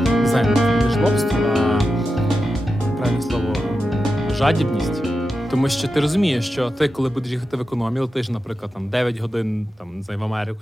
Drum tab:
HH |xxxxxxx|xxxxxxx|xxxxxxx|xxxxxxx|
SD |--o-o--|--oo-oo|--o-o--|--o----|
BD |o--o-o-|o--o--o|o--o-o-|o--o--o|

HH |xxxxxxx|xxxxxxx|
SD |-------|-------|
BD |o--o-o-|o--o--o|